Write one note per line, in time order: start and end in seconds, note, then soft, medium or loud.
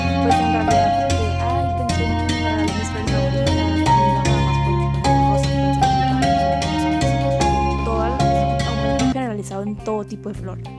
0.00 0.66 F2 medium
0.00 0.31 C#4 medium
0.00 0.34 F5 medium
0.30 0.70 D#4 medium
0.30 0.71 G5 loud
0.68 1.08 G1 medium
0.68 1.10 C#4 medium
0.68 2.23 F5 loud
1.09 1.85 F1 loud
1.09 1.89 F4 loud
1.89 3.03 F1 medium
1.89 2.28 D#4 medium
2.29 2.67 D#4 medium
2.68 3.07 C4 medium
3.07 3.44 C2 loud
3.07 3.46 C#4 medium
3.46 3.84 F2 medium
3.46 3.85 D#4 medium
3.86 4.23 C2 medium
3.86 4.25 C#4 medium
3.86 5.08 A#5 loud
4.25 5.00 C#2 loud
4.25 5.04 F4 medium
5.04 6.24 C#2 medium
5.04 5.42 C#4 medium
5.04 5.86 G#5 loud
5.43 5.82 C#4 medium
5.81 6.22 C4 medium
5.81 6.23 G5 loud
6.22 6.98 D#2 medium
6.22 6.61 C#4 medium
6.22 7.44 F5 medium
6.62 7.01 D#4 medium
7.01 7.39 C2 medium
7.01 7.41 C#4 medium
7.40 8.16 C#2 loud
7.40 8.20 F4 medium
7.40 8.22 G#5 loud
8.19 9.12 C#2 medium
8.19 8.58 C#4 medium
8.19 9.12 F5 medium
8.59 8.99 C#4 medium
8.99 9.12 C4 medium